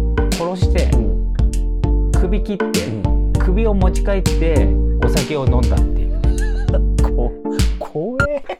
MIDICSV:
0, 0, Header, 1, 5, 480
1, 0, Start_track
1, 0, Key_signature, -1, "minor"
1, 0, Tempo, 606061
1, 733, Time_signature, 4, 2, 24, 8
1, 6540, End_track
2, 0, Start_track
2, 0, Title_t, "Synth bell"
2, 0, Program_c, 0, 98
2, 6491, Note_on_c, 0, 89, 112
2, 6540, Note_off_c, 0, 89, 0
2, 6540, End_track
3, 0, Start_track
3, 0, Title_t, "Synth stab"
3, 0, Program_c, 1, 62
3, 0, Note_on_c, 1, 58, 94
3, 0, Note_on_c, 1, 62, 86
3, 0, Note_on_c, 1, 67, 89
3, 0, Note_on_c, 1, 70, 103
3, 109, Note_off_c, 1, 58, 0
3, 109, Note_off_c, 1, 62, 0
3, 110, Note_off_c, 1, 67, 0
3, 111, Note_off_c, 1, 70, 0
3, 138, Note_on_c, 1, 58, 76
3, 139, Note_on_c, 1, 62, 68
3, 141, Note_on_c, 1, 67, 70
3, 143, Note_on_c, 1, 70, 83
3, 465, Note_off_c, 1, 58, 0
3, 465, Note_off_c, 1, 62, 0
3, 466, Note_off_c, 1, 67, 0
3, 467, Note_off_c, 1, 70, 0
3, 491, Note_on_c, 1, 58, 77
3, 492, Note_on_c, 1, 62, 70
3, 493, Note_on_c, 1, 67, 71
3, 495, Note_on_c, 1, 70, 91
3, 713, Note_off_c, 1, 58, 0
3, 714, Note_off_c, 1, 62, 0
3, 715, Note_off_c, 1, 67, 0
3, 716, Note_off_c, 1, 70, 0
3, 729, Note_on_c, 1, 57, 90
3, 731, Note_on_c, 1, 62, 83
3, 732, Note_on_c, 1, 65, 83
3, 734, Note_on_c, 1, 69, 99
3, 1067, Note_off_c, 1, 57, 0
3, 1068, Note_off_c, 1, 62, 0
3, 1069, Note_off_c, 1, 65, 0
3, 1070, Note_off_c, 1, 69, 0
3, 1097, Note_on_c, 1, 57, 77
3, 1098, Note_on_c, 1, 62, 68
3, 1100, Note_on_c, 1, 65, 68
3, 1101, Note_on_c, 1, 69, 86
3, 1424, Note_off_c, 1, 57, 0
3, 1424, Note_off_c, 1, 62, 0
3, 1425, Note_off_c, 1, 65, 0
3, 1426, Note_off_c, 1, 69, 0
3, 1450, Note_on_c, 1, 57, 81
3, 1451, Note_on_c, 1, 62, 75
3, 1453, Note_on_c, 1, 65, 75
3, 1454, Note_on_c, 1, 69, 91
3, 1673, Note_off_c, 1, 57, 0
3, 1674, Note_off_c, 1, 62, 0
3, 1675, Note_off_c, 1, 65, 0
3, 1675, Note_off_c, 1, 69, 0
3, 1690, Note_on_c, 1, 57, 95
3, 1691, Note_on_c, 1, 62, 91
3, 1693, Note_on_c, 1, 65, 91
3, 1694, Note_on_c, 1, 69, 110
3, 2028, Note_off_c, 1, 57, 0
3, 2028, Note_off_c, 1, 62, 0
3, 2029, Note_off_c, 1, 65, 0
3, 2030, Note_off_c, 1, 69, 0
3, 2058, Note_on_c, 1, 57, 78
3, 2059, Note_on_c, 1, 62, 71
3, 2060, Note_on_c, 1, 65, 72
3, 2062, Note_on_c, 1, 69, 82
3, 2384, Note_off_c, 1, 57, 0
3, 2385, Note_off_c, 1, 62, 0
3, 2386, Note_off_c, 1, 65, 0
3, 2386, Note_off_c, 1, 69, 0
3, 2409, Note_on_c, 1, 57, 78
3, 2410, Note_on_c, 1, 62, 72
3, 2412, Note_on_c, 1, 65, 73
3, 2414, Note_on_c, 1, 69, 85
3, 2633, Note_off_c, 1, 57, 0
3, 2633, Note_off_c, 1, 62, 0
3, 2634, Note_off_c, 1, 65, 0
3, 2635, Note_off_c, 1, 69, 0
3, 2649, Note_on_c, 1, 58, 88
3, 2651, Note_on_c, 1, 62, 82
3, 2653, Note_on_c, 1, 67, 84
3, 2654, Note_on_c, 1, 70, 102
3, 2988, Note_off_c, 1, 58, 0
3, 2988, Note_off_c, 1, 62, 0
3, 2989, Note_off_c, 1, 67, 0
3, 2990, Note_off_c, 1, 70, 0
3, 3017, Note_on_c, 1, 58, 78
3, 3019, Note_on_c, 1, 62, 72
3, 3020, Note_on_c, 1, 67, 71
3, 3022, Note_on_c, 1, 70, 88
3, 3344, Note_off_c, 1, 58, 0
3, 3345, Note_off_c, 1, 62, 0
3, 3346, Note_off_c, 1, 67, 0
3, 3346, Note_off_c, 1, 70, 0
3, 3369, Note_on_c, 1, 58, 84
3, 3371, Note_on_c, 1, 62, 74
3, 3373, Note_on_c, 1, 67, 74
3, 3374, Note_on_c, 1, 70, 91
3, 3593, Note_off_c, 1, 58, 0
3, 3594, Note_off_c, 1, 62, 0
3, 3594, Note_off_c, 1, 67, 0
3, 3595, Note_off_c, 1, 70, 0
3, 3608, Note_on_c, 1, 58, 98
3, 3610, Note_on_c, 1, 62, 88
3, 3612, Note_on_c, 1, 67, 90
3, 3614, Note_on_c, 1, 70, 105
3, 3947, Note_off_c, 1, 58, 0
3, 3948, Note_off_c, 1, 62, 0
3, 3949, Note_off_c, 1, 67, 0
3, 3950, Note_off_c, 1, 70, 0
3, 3978, Note_on_c, 1, 58, 77
3, 3980, Note_on_c, 1, 62, 72
3, 3980, Note_on_c, 1, 67, 71
3, 3982, Note_on_c, 1, 70, 84
3, 4304, Note_off_c, 1, 58, 0
3, 4305, Note_off_c, 1, 62, 0
3, 4306, Note_off_c, 1, 67, 0
3, 4307, Note_off_c, 1, 70, 0
3, 4331, Note_on_c, 1, 58, 78
3, 4333, Note_on_c, 1, 62, 75
3, 4335, Note_on_c, 1, 67, 74
3, 4336, Note_on_c, 1, 70, 88
3, 4554, Note_off_c, 1, 58, 0
3, 4554, Note_off_c, 1, 62, 0
3, 4555, Note_off_c, 1, 67, 0
3, 4556, Note_off_c, 1, 70, 0
3, 4570, Note_on_c, 1, 57, 91
3, 4571, Note_on_c, 1, 62, 82
3, 4573, Note_on_c, 1, 65, 84
3, 4575, Note_on_c, 1, 69, 96
3, 4908, Note_off_c, 1, 57, 0
3, 4908, Note_off_c, 1, 62, 0
3, 4909, Note_off_c, 1, 65, 0
3, 4910, Note_off_c, 1, 69, 0
3, 4938, Note_on_c, 1, 57, 80
3, 4939, Note_on_c, 1, 62, 74
3, 4941, Note_on_c, 1, 65, 71
3, 4942, Note_on_c, 1, 69, 88
3, 5265, Note_off_c, 1, 57, 0
3, 5265, Note_off_c, 1, 62, 0
3, 5266, Note_off_c, 1, 65, 0
3, 5267, Note_off_c, 1, 69, 0
3, 5290, Note_on_c, 1, 57, 80
3, 5290, Note_on_c, 1, 62, 76
3, 5293, Note_on_c, 1, 65, 75
3, 5294, Note_on_c, 1, 69, 90
3, 5513, Note_off_c, 1, 57, 0
3, 5513, Note_off_c, 1, 62, 0
3, 5514, Note_off_c, 1, 65, 0
3, 5515, Note_off_c, 1, 69, 0
3, 5529, Note_on_c, 1, 57, 97
3, 5531, Note_on_c, 1, 62, 91
3, 5532, Note_on_c, 1, 65, 92
3, 5534, Note_on_c, 1, 69, 108
3, 5868, Note_off_c, 1, 57, 0
3, 5868, Note_off_c, 1, 62, 0
3, 5869, Note_off_c, 1, 65, 0
3, 5870, Note_off_c, 1, 69, 0
3, 5897, Note_on_c, 1, 57, 78
3, 5898, Note_on_c, 1, 62, 72
3, 5900, Note_on_c, 1, 65, 70
3, 5901, Note_on_c, 1, 69, 87
3, 6011, Note_off_c, 1, 57, 0
3, 6012, Note_off_c, 1, 62, 0
3, 6012, Note_off_c, 1, 65, 0
3, 6013, Note_off_c, 1, 69, 0
3, 6489, Note_on_c, 1, 58, 89
3, 6491, Note_on_c, 1, 62, 87
3, 6492, Note_on_c, 1, 67, 86
3, 6493, Note_on_c, 1, 70, 102
3, 6540, Note_off_c, 1, 58, 0
3, 6540, Note_off_c, 1, 62, 0
3, 6540, Note_off_c, 1, 67, 0
3, 6540, Note_off_c, 1, 70, 0
3, 6540, End_track
4, 0, Start_track
4, 0, Title_t, "808-style bass"
4, 0, Program_c, 2, 38
4, 0, Note_on_c, 2, 33, 105
4, 108, Note_off_c, 2, 33, 0
4, 140, Note_on_c, 2, 31, 86
4, 242, Note_off_c, 2, 31, 0
4, 492, Note_on_c, 2, 36, 98
4, 711, Note_off_c, 2, 36, 0
4, 733, Note_on_c, 2, 29, 110
4, 1068, Note_off_c, 2, 29, 0
4, 1101, Note_on_c, 2, 29, 96
4, 1422, Note_off_c, 2, 29, 0
4, 1454, Note_on_c, 2, 31, 98
4, 1672, Note_off_c, 2, 31, 0
4, 1694, Note_on_c, 2, 29, 104
4, 1912, Note_off_c, 2, 29, 0
4, 2412, Note_on_c, 2, 31, 94
4, 2631, Note_off_c, 2, 31, 0
4, 2652, Note_on_c, 2, 31, 103
4, 2988, Note_off_c, 2, 31, 0
4, 3021, Note_on_c, 2, 29, 96
4, 3342, Note_off_c, 2, 29, 0
4, 3374, Note_on_c, 2, 31, 93
4, 3592, Note_off_c, 2, 31, 0
4, 3613, Note_on_c, 2, 33, 111
4, 3948, Note_off_c, 2, 33, 0
4, 3980, Note_on_c, 2, 31, 86
4, 4082, Note_off_c, 2, 31, 0
4, 4332, Note_on_c, 2, 36, 98
4, 4551, Note_off_c, 2, 36, 0
4, 4572, Note_on_c, 2, 29, 112
4, 4908, Note_off_c, 2, 29, 0
4, 4941, Note_on_c, 2, 29, 97
4, 5262, Note_off_c, 2, 29, 0
4, 5294, Note_on_c, 2, 31, 100
4, 5512, Note_off_c, 2, 31, 0
4, 5534, Note_on_c, 2, 29, 112
4, 5752, Note_off_c, 2, 29, 0
4, 6492, Note_on_c, 2, 31, 109
4, 6540, Note_off_c, 2, 31, 0
4, 6540, End_track
5, 0, Start_track
5, 0, Title_t, "Drums"
5, 139, Note_on_c, 9, 37, 89
5, 218, Note_off_c, 9, 37, 0
5, 252, Note_on_c, 9, 38, 119
5, 331, Note_off_c, 9, 38, 0
5, 492, Note_on_c, 9, 36, 88
5, 571, Note_off_c, 9, 36, 0
5, 619, Note_on_c, 9, 38, 61
5, 699, Note_off_c, 9, 38, 0
5, 733, Note_on_c, 9, 36, 109
5, 733, Note_on_c, 9, 42, 77
5, 812, Note_off_c, 9, 36, 0
5, 812, Note_off_c, 9, 42, 0
5, 1102, Note_on_c, 9, 36, 93
5, 1181, Note_off_c, 9, 36, 0
5, 1215, Note_on_c, 9, 42, 84
5, 1294, Note_off_c, 9, 42, 0
5, 1455, Note_on_c, 9, 36, 97
5, 1534, Note_off_c, 9, 36, 0
5, 1692, Note_on_c, 9, 42, 80
5, 1694, Note_on_c, 9, 36, 98
5, 1771, Note_off_c, 9, 42, 0
5, 1774, Note_off_c, 9, 36, 0
5, 2060, Note_on_c, 9, 37, 88
5, 2139, Note_off_c, 9, 37, 0
5, 2172, Note_on_c, 9, 38, 115
5, 2174, Note_on_c, 9, 42, 76
5, 2252, Note_off_c, 9, 38, 0
5, 2253, Note_off_c, 9, 42, 0
5, 2412, Note_on_c, 9, 36, 90
5, 2491, Note_off_c, 9, 36, 0
5, 2652, Note_on_c, 9, 36, 110
5, 2652, Note_on_c, 9, 42, 74
5, 2731, Note_off_c, 9, 36, 0
5, 2732, Note_off_c, 9, 42, 0
5, 3021, Note_on_c, 9, 36, 93
5, 3100, Note_off_c, 9, 36, 0
5, 3134, Note_on_c, 9, 42, 81
5, 3214, Note_off_c, 9, 42, 0
5, 3373, Note_on_c, 9, 38, 111
5, 3374, Note_on_c, 9, 36, 105
5, 3452, Note_off_c, 9, 38, 0
5, 3453, Note_off_c, 9, 36, 0
5, 3612, Note_on_c, 9, 42, 83
5, 3691, Note_off_c, 9, 42, 0
5, 3979, Note_on_c, 9, 37, 92
5, 4059, Note_off_c, 9, 37, 0
5, 4093, Note_on_c, 9, 38, 120
5, 4094, Note_on_c, 9, 42, 78
5, 4172, Note_off_c, 9, 38, 0
5, 4173, Note_off_c, 9, 42, 0
5, 4332, Note_on_c, 9, 36, 90
5, 4411, Note_off_c, 9, 36, 0
5, 4459, Note_on_c, 9, 38, 61
5, 4539, Note_off_c, 9, 38, 0
5, 4572, Note_on_c, 9, 36, 106
5, 4573, Note_on_c, 9, 42, 76
5, 4651, Note_off_c, 9, 36, 0
5, 4652, Note_off_c, 9, 42, 0
5, 4941, Note_on_c, 9, 36, 95
5, 5020, Note_off_c, 9, 36, 0
5, 5054, Note_on_c, 9, 42, 83
5, 5134, Note_off_c, 9, 42, 0
5, 5294, Note_on_c, 9, 36, 106
5, 5374, Note_off_c, 9, 36, 0
5, 5532, Note_on_c, 9, 42, 85
5, 5534, Note_on_c, 9, 36, 98
5, 5611, Note_off_c, 9, 42, 0
5, 5614, Note_off_c, 9, 36, 0
5, 6012, Note_on_c, 9, 36, 110
5, 6013, Note_on_c, 9, 38, 92
5, 6092, Note_off_c, 9, 36, 0
5, 6092, Note_off_c, 9, 38, 0
5, 6493, Note_on_c, 9, 36, 116
5, 6494, Note_on_c, 9, 42, 79
5, 6540, Note_off_c, 9, 36, 0
5, 6540, Note_off_c, 9, 42, 0
5, 6540, End_track
0, 0, End_of_file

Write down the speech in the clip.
殺してう、ん。首切って、うん。首を持ち帰っうてん、お酒を飲んだっていうね。こ、怖え。